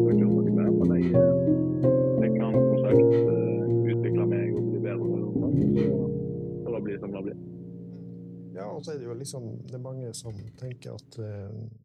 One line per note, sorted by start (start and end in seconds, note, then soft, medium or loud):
0.00 0.81 A#2 medium
0.00 0.29 F3 soft
0.00 0.11 G#3 soft
0.00 0.82 C#4 medium
0.00 0.82 A#4 medium
0.11 0.44 G#3 soft
0.29 0.63 F3 soft
0.46 0.79 G#3 soft
0.65 0.81 F3 soft
0.81 2.87 F2 soft
1.13 1.81 C3 soft
1.13 1.80 C#5 medium
1.47 2.85 D#4 soft
1.82 2.52 C3 soft
1.82 2.50 C5 medium
2.18 2.88 A3 soft
2.54 2.89 C3 soft
2.54 2.92 C5 medium
2.89 3.66 A#2 soft
2.89 4.52 C#4 soft
2.89 4.52 A#4 medium
3.27 4.08 F3 soft
3.67 4.53 A#2 soft
4.10 5.01 F3 soft
4.54 5.53 A#2 soft
5.02 5.54 F3 soft
5.36 10.19 A#1 soft
5.43 10.26 F2 soft
5.52 10.35 C#3 soft
5.60 10.43 G#3 soft
5.68 10.51 F4 soft
5.76 10.59 A#4 soft